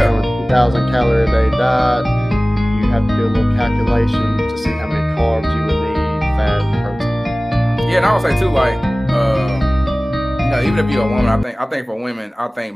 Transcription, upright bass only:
0.00 0.18 G1 medium
0.22 0.44 A#1 medium
0.49 0.70 C2 loud
0.75 0.96 C2 medium
1.01 1.23 C2 medium
1.27 1.48 C2 medium
1.53 1.74 C2 medium
1.79 2.01 C2 medium
2.05 2.27 A#1 medium
2.32 2.74 G#1 medium
2.83 3.05 G#1 medium
3.09 3.31 G#1 medium
3.35 3.57 G#1 medium
3.62 3.83 G#1 medium
3.88 4.09 G#1 medium
4.14 4.35 G#1 medium
4.40 4.61 D2 medium
4.66 4.87 D#2 loud
4.92 5.14 D#2 medium
5.19 5.40 D#2 medium
5.44 5.66 D#2 medium
5.70 5.92 D#2 medium
5.96 6.18 D#2 medium
6.22 6.43 C2 medium
6.48 6.70 G#1 medium
6.74 6.96 A#1 medium
7.00 7.22 A#1 medium
7.26 7.48 A#1 medium
7.52 7.74 A#1 loud
7.79 8.00 A#1 medium
8.05 8.26 A#1 medium
8.31 8.52 G1 medium
8.57 8.78 A#1 medium
8.83 9.04 C2 loud
9.09 9.30 C2 loud
9.35 9.57 C2 medium
9.62 9.83 C2 loud
9.88 10.09 C2 medium
10.14 10.35 C2 medium
10.39 10.61 A#1 medium
10.66 11.08 G#1 medium
11.18 11.39 G#1 medium

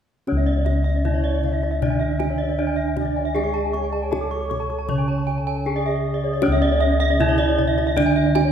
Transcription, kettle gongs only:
0.27 2.54 C#4 medium
0.32 4.87 C#2 medium
1.04 1.12 D4 soft
2.59 2.67 D4 soft
3.36 5.62 G#4 medium
4.12 4.20 D4 soft
4.89 7.16 C#3 medium
5.66 5.74 D4 soft
6.43 8.51 C#4 medium
6.48 8.51 C#2 medium
7.20 7.28 D4 soft

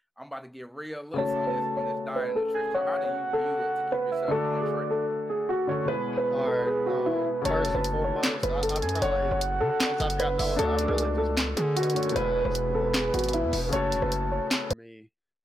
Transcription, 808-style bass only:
7.45 7.66 F#1 loud
7.65 7.74 E1 loud
7.75 8.12 F#1 loud
8.43 8.84 F#1 loud
8.82 9.01 F#2 loud
9.02 9.30 F#1 loud
9.31 9.62 F#1 loud
9.61 9.70 C#3 loud
10.00 10.38 F#1 loud
10.39 10.58 F#1 loud
10.59 10.87 D2 loud
10.88 11.54 C#2 loud
11.57 12.13 D3 loud
12.16 12.44 E1 loud
12.45 13.11 E1 loud
13.14 13.45 G#1 loud
13.43 13.52 E2 loud
13.53 13.72 E1 loud
13.73 13.94 F#1 loud
13.92 14.01 E1 loud
14.02 14.40 F#1 loud

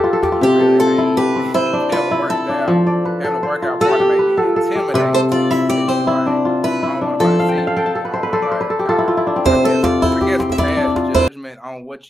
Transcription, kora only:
0.00 0.47 F3 medium
0.00 0.32 F4 medium
0.00 0.22 G4 medium
0.00 0.13 A4 medium
0.00 0.47 B4 medium
0.00 0.49 D5 medium
0.00 0.19 F5 medium
0.13 0.60 A4 medium
0.22 1.17 G4 medium
0.32 0.79 F4 medium
0.41 2.73 C3 medium
0.60 1.92 A4 medium
0.79 1.61 F4 medium
0.98 1.54 E4 medium
1.17 2.58 G4 medium
1.36 3.11 C4 medium
1.55 1.98 E4 medium
1.73 2.49 D4 medium
1.92 3.44 F4 medium
2.11 2.30 E4 medium
2.30 3.68 E4 medium
2.49 4.17 D4 medium
2.68 4.99 F3 medium
2.87 3.97 D5 medium
3.05 4.18 B4 medium
3.24 3.80 A4 medium
3.43 4.25 C5 medium
3.62 5.14 F4 medium
3.81 4.37 A4 medium
4.00 4.75 G4 medium
4.19 5.00 B4 medium
4.37 4.56 A4 medium
4.56 5.13 A4 medium
4.75 5.69 G4 medium
4.94 7.25 C3 medium
5.13 6.45 A4 medium
5.32 6.13 F4 medium
5.51 6.07 E4 medium
5.69 7.10 G4 medium
5.88 7.68 C4 medium
6.07 6.51 E4 medium
6.26 7.01 D4 medium
6.45 7.97 F4 medium
6.64 6.82 E4 medium
6.83 7.45 E4 medium
7.01 8.69 D4 medium
7.20 9.51 F3 medium
7.39 7.67 F5 medium
7.49 7.76 G5 medium
7.58 7.85 A5 medium
7.67 8.67 F5 medium
7.76 7.95 A4 medium
7.76 8.70 G5 medium
7.86 8.73 A5 medium
7.95 8.32 A4 medium
8.05 8.23 B4 medium
8.14 8.33 C5 medium
8.23 8.58 B4 medium
8.33 8.70 A4 medium
8.33 8.51 C5 medium
8.42 9.53 D5 medium
8.52 9.70 C5 medium
8.61 9.42 B4 medium
8.70 8.88 A4 medium
8.79 10.21 G4 medium
8.89 9.07 F4 medium
8.89 9.64 A4 medium
8.98 9.17 E4 medium
9.08 9.83 F4 medium
9.17 9.89 E4 medium
9.27 10.77 D4 medium
9.36 10.39 C4 medium
9.45 11.28 C3 medium
9.64 10.96 A4 medium
9.83 10.65 F4 medium
10.02 10.58 E4 medium
10.21 11.28 G4 medium
10.39 11.28 C4 medium
10.59 11.02 E4 medium
10.77 11.28 D4 medium
10.96 11.28 F4 medium
11.15 11.28 E4 medium

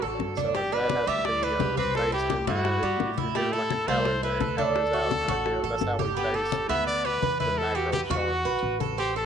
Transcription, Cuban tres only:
0.02 0.36 A4 medium
0.37 0.54 D4 medium
0.55 0.72 G3 medium
0.72 1.06 D4 medium
1.07 1.41 G3 medium
1.43 1.60 D4 medium
1.60 1.77 G4 medium
1.77 2.11 C4 medium
2.12 2.29 E4 medium
2.30 2.47 G4 medium
2.48 2.82 E4 medium
2.83 3.17 G3 medium
3.18 3.35 E4 medium
3.35 3.52 A3 medium
3.53 3.87 E4 medium
3.88 4.22 A3 medium
4.23 4.40 E4 medium
4.41 4.58 A4 medium
4.58 4.92 D4 medium
4.93 5.10 F#4 medium
5.11 5.28 A4 medium
5.29 5.63 F#4 medium
5.64 5.98 A4 medium
5.99 6.16 G4 medium
6.17 6.34 B3 medium
6.34 6.68 G4 medium
6.69 7.03 B3 medium
7.05 7.22 G4 medium
7.22 7.39 B4 medium
7.40 7.74 E4 medium
7.75 7.92 F#4 medium
7.92 8.10 B4 medium
8.10 8.44 F#4 medium
8.45 8.79 B4 medium
8.80 8.98 A4 medium
8.98 9.15 C4 medium
9.16 9.25 A4 medium

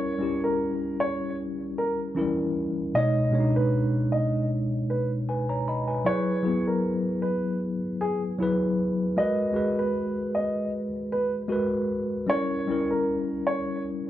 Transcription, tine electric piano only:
0.00 0.14 G3 medium
0.00 0.15 C#4 medium
0.00 0.15 E4 medium
0.00 0.16 A#4 medium
0.18 1.51 G3 medium
0.18 1.52 C#4 medium
0.18 1.52 E4 medium
0.22 1.53 G4 medium
2.15 2.23 E3 medium
2.15 2.83 C#4 medium
2.15 2.83 E4 medium
2.19 2.85 G3 medium
2.19 2.84 A#4 medium
2.95 3.28 B2 medium
2.95 3.28 G#3 medium
2.95 3.29 D#4 medium
2.95 3.30 C#5 medium
3.31 4.63 B2 medium
3.31 4.64 G#3 medium
3.31 3.41 D4 medium
3.31 4.65 C#5 medium
3.40 4.68 D#4 medium
5.29 5.50 B4 medium
5.29 5.50 G#5 medium
5.49 5.66 C#5 medium
5.49 5.66 A#5 medium
5.68 5.89 D#5 medium
5.68 5.89 B5 medium
5.88 6.07 B4 soft
5.88 6.25 G#5 medium
6.04 6.38 F#3 medium
6.04 6.39 E4 medium
6.04 6.40 G#4 medium
6.04 6.40 B4 medium
6.43 7.75 F#3 medium
6.43 7.77 B3 medium
6.43 7.76 E4 medium
6.43 7.76 G#4 medium
8.39 9.06 F#3 medium
8.39 9.06 E4 medium
8.39 9.07 G#4 medium
8.43 9.08 B4 medium
9.17 9.50 G#3 medium
9.17 9.51 F#4 medium
9.17 9.52 A#4 medium
9.17 9.52 B4 medium
9.52 10.86 G#3 medium
9.52 10.86 F#4 medium
9.52 10.87 G#4 medium
9.52 10.88 B4 medium
11.48 12.16 G#3 medium
11.48 12.17 F#4 medium
11.48 12.18 A#4 medium
11.52 12.18 B4 medium
12.27 12.61 G3 medium
12.27 12.62 C#4 medium
12.27 12.63 E4 medium
12.27 12.63 A#4 medium
12.67 13.99 G3 medium
12.67 14.00 C#4 medium
12.67 14.00 E4 medium
12.71 14.01 A#4 medium

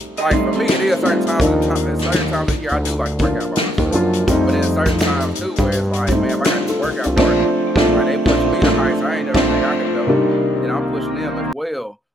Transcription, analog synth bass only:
1.40 2.44 D#2 loud
2.49 2.58 D2 soft
2.72 3.35 D2 medium
3.79 3.91 D#2 medium
3.94 4.25 F#2 medium
4.29 5.33 F2 loud
5.39 5.47 G2 soft
5.59 6.23 G2 loud
6.84 6.92 C2 soft
7.06 7.18 C2 medium
7.19 7.44 A#1 loud
7.77 7.99 A#1 loud
8.27 8.53 A#1 loud
8.63 8.89 A#1 loud
9.35 9.61 A#1 medium

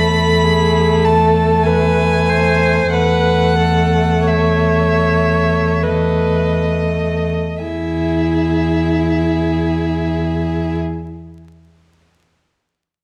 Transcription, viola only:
0.00 0.47 A4 soft
0.45 1.06 G#4 soft
1.05 1.68 A4 soft
1.66 2.31 B4 soft
2.29 2.95 C5 soft
2.93 3.58 B4 soft
3.59 4.27 A4 soft
4.28 5.85 C#5 soft
5.83 6.74 B4 soft
7.63 10.77 E4 soft

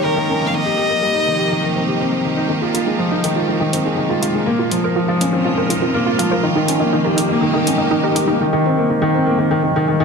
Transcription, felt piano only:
0.00 0.04 D#3 medium
0.00 0.56 G3 medium
0.00 0.40 A#3 medium
0.00 0.29 C#4 medium
0.00 0.56 D#4 medium
0.00 0.56 G4 medium
0.04 0.15 D#3 medium
0.16 0.28 D#3 medium
0.29 0.41 C#4 medium
0.40 0.53 A#3 medium
0.53 0.60 D#3 medium
0.65 0.76 G4 medium
0.78 0.85 G4 medium
0.90 1.02 A#3 medium
1.02 1.14 G3 medium
1.14 1.22 D#4 medium
1.27 1.39 D#3 medium
1.38 1.51 G4 medium
1.51 1.61 D#3 medium
1.63 1.75 D#3 medium
1.75 1.88 C4 medium
1.88 2.00 G4 medium
2.00 2.11 C4 medium
2.13 2.20 C4 medium
2.25 2.37 D#3 medium
2.37 2.44 D#4 medium
2.49 2.57 D#3 medium
2.62 2.72 F4 medium
2.74 2.81 F4 medium
2.86 2.98 G#3 medium
2.99 3.11 F3 medium
3.11 3.18 D#4 medium
3.23 3.35 D#3 medium
3.36 3.48 F4 medium
3.48 3.59 D#3 medium
3.60 3.72 D#3 medium
3.73 3.85 C4 medium
3.85 3.97 G#3 medium
3.97 4.04 D#3 medium
4.09 4.20 F4 medium
4.22 4.29 F4 medium
4.34 4.46 G#3 medium
4.46 4.58 A#3 medium
4.59 4.66 F4 medium
4.71 4.83 F3 medium
4.84 4.96 A#4 medium
4.96 5.07 F3 medium
5.08 5.20 F3 medium
5.21 5.33 C#4 medium
5.33 5.45 C4 medium
5.45 5.52 F3 medium
5.57 5.68 A#4 medium
5.70 5.77 A#4 medium
5.81 5.94 C4 medium
5.94 6.06 A#3 loud
6.07 6.14 F4 medium
6.19 6.31 F3 medium
6.32 6.43 A#4 medium
6.43 6.54 D#3 medium
6.56 6.68 D#3 medium
6.68 6.80 C#4 medium
6.80 6.92 A#3 medium
6.93 7.00 D#3 medium
7.05 7.16 G4 medium
7.18 7.25 G4 medium
7.30 7.40 A#3 medium
7.42 7.53 D#3 medium
7.55 7.66 D#3 medium
7.67 7.78 C#4 medium
7.79 7.91 A#3 medium
7.91 7.98 D#3 medium
8.03 8.15 G4 medium
8.16 8.23 G4 medium
8.29 8.39 A#3 medium
8.41 8.51 D#3 medium
8.53 8.64 D#3 loud
8.65 8.77 C4 medium
8.78 8.88 A#3 medium
8.90 9.00 D#3 medium
9.02 9.14 D#3 loud
9.14 9.26 C4 medium
9.26 9.37 A#3 medium
9.38 9.49 D#3 medium
9.51 9.61 D#3 loud
9.63 9.74 D#3 medium
9.76 9.86 D#3 loud
9.88 9.99 D#3 medium
10.00 10.04 D#3 loud

